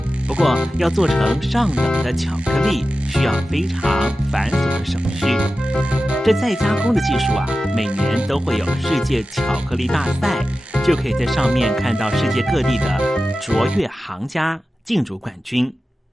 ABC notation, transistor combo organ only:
X:1
M:4/4
L:1/8
Q:1/4=174
K:Dblyd
V:1 name="Transistor combo organ"
z2 [=EGc] z3 [EGB] z | z2 [=EGc] z3 [EGc] z | z2 [FAd] z3 [FAd] z | z2 [FAd] z3 [FAd] z |
[K:Cphr] z [=EGc] [EGc] [EGc] z2 [EGc] z | z [=EGc] [EGc] [EGB] z2 [EGc] z | z [FAc] [FAc] [FAc] z2 [FAc] z | z [FAB] [FAc] [FAc] z2 [FAc] z |
z [=EGc] [EGc] [EGc] z2 [EGc] z | z [=EGc] [EGc] [EGc] z2 [EGc] z |]